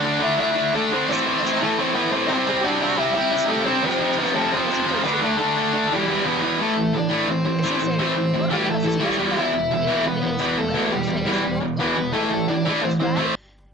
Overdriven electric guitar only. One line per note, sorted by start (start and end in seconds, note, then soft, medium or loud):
0.00 0.20 D4 medium
0.00 0.24 D5 loud
0.24 0.39 E4 medium
0.24 0.39 E5 medium
0.40 0.72 E4 medium
0.40 0.72 E5 loud
0.75 0.90 A3 medium
0.75 0.90 A4 medium
0.93 1.08 C4 medium
0.93 1.08 C5 medium
1.11 1.58 C4 medium
1.11 1.58 C5 loud
1.63 1.78 A3 medium
1.63 1.79 A4 medium
1.78 1.94 C4 medium
1.78 1.95 C5 medium
1.94 2.10 B3 medium
1.94 2.12 B4 medium
2.11 2.27 C4 medium
2.11 2.28 C5 loud
2.28 2.60 C4 medium
2.28 2.61 C5 loud
2.64 2.96 D4 medium
2.64 2.96 D5 loud
2.97 3.12 E4 medium
2.97 3.13 E5 loud
3.13 3.46 E4 medium
3.13 3.50 E5 loud
3.47 3.64 A3 medium
3.47 3.66 A4 loud
3.64 3.81 C4 medium
3.64 3.83 C5 medium
3.84 4.32 C4 medium
3.84 4.20 C5 loud
4.20 4.32 B4 loud
4.34 4.51 A3 medium
4.34 4.51 A4 loud
4.52 5.00 C4 medium
4.52 5.01 C5 loud
5.03 5.20 B3 medium
5.03 5.24 B4 medium
5.22 5.36 A3 medium
5.22 5.39 A4 medium
5.38 5.86 A3 medium
5.38 5.93 A4 loud
5.93 6.40 G3 medium
5.93 6.41 G4 medium
6.26 6.58 B3 medium
6.26 6.57 B4 loud
6.61 6.92 A3 medium
6.61 6.96 A4 medium
6.97 7.28 D4 medium
6.97 7.28 D5 loud
7.30 7.45 C4 medium
7.30 7.45 C5 medium
7.46 7.94 C4 medium
7.46 7.98 C5 medium
7.99 8.47 C4 medium
7.99 8.47 C5 medium
8.52 8.67 G3 medium
8.52 8.69 G4 loud
8.70 8.85 A3 medium
8.70 8.86 A4 loud
8.87 9.02 A3 medium
8.87 9.04 A4 medium
9.03 9.35 G3 medium
9.03 9.37 G4 medium
9.39 9.70 E4 medium
9.39 9.73 E5 loud
9.74 10.05 E4 medium
9.74 10.07 E5 loud
10.07 10.55 B3 medium
10.07 10.60 B4 loud
10.57 10.90 A3 medium
10.57 10.92 A4 loud
10.92 11.58 G3 medium
10.92 11.58 G4 medium
11.79 12.11 B3 medium
11.79 12.12 B4 loud
12.13 12.45 A3 medium
12.13 12.46 A4 loud
12.48 12.80 D4 medium
12.48 12.81 D5 loud
12.84 12.89 C4 medium
12.84 12.90 C5 loud
13.00 13.35 C4 medium
13.00 13.35 C5 medium